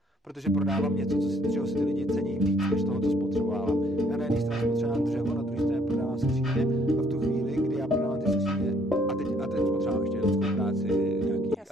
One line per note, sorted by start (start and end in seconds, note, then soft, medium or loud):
0.46 2.37 G2 soft
0.77 1.07 A#3 soft
0.77 1.08 A4 soft
1.10 1.40 D4 soft
1.10 1.40 A4 soft
1.43 1.73 A#3 soft
1.43 1.73 A4 soft
1.75 2.05 D4 soft
1.75 2.05 A4 soft
2.09 2.37 A#3 soft
2.09 2.37 A4 soft
2.40 4.26 G2 soft
2.71 3.00 A#3 soft
2.71 3.00 A4 soft
3.02 3.31 D4 soft
3.02 3.32 A4 soft
3.35 3.64 A#3 soft
3.35 3.64 A4 soft
3.66 3.95 D4 soft
3.66 3.96 A4 soft
3.98 4.27 A#3 soft
3.98 4.27 A4 soft
4.30 6.19 A#2 soft
4.61 4.91 A#3 soft
4.61 4.91 A#4 soft
4.94 5.23 D4 soft
4.94 5.23 A#4 soft
5.25 5.55 A#3 soft
5.25 5.55 A#4 soft
5.57 5.87 D4 soft
5.57 5.88 A#4 soft
5.89 6.19 A#3 soft
5.89 6.20 A#4 soft
6.23 8.22 C3 soft
6.55 6.86 A#3 soft
6.55 6.86 G4 soft
6.88 7.19 D#4 soft
6.88 7.19 G4 soft
7.22 7.53 A#3 soft
7.22 7.53 G4 soft
7.56 7.88 D#4 soft
7.56 7.89 G4 soft
7.91 8.23 A#3 soft
7.91 8.23 G4 soft
7.91 8.26 D#5 medium
8.25 10.18 G2 soft
8.25 8.91 D5 soft
8.60 8.89 A#3 soft
8.60 8.89 G4 soft
8.92 9.21 D4 soft
8.92 9.21 G4 soft
8.92 9.57 C5 soft
9.25 9.54 A#3 soft
9.25 9.54 G4 soft
9.57 9.87 D4 soft
9.57 9.87 G4 soft
9.57 10.23 A#4 medium
9.90 10.20 A#3 soft
9.90 10.20 G4 soft
10.22 11.54 G2 soft
10.22 10.88 A4 soft
10.56 10.85 A#3 soft
10.56 10.86 G4 soft
10.89 11.18 D4 soft
10.89 11.18 G4 soft
10.89 11.52 A#4 medium
11.21 11.49 A#3 soft
11.21 11.49 G4 soft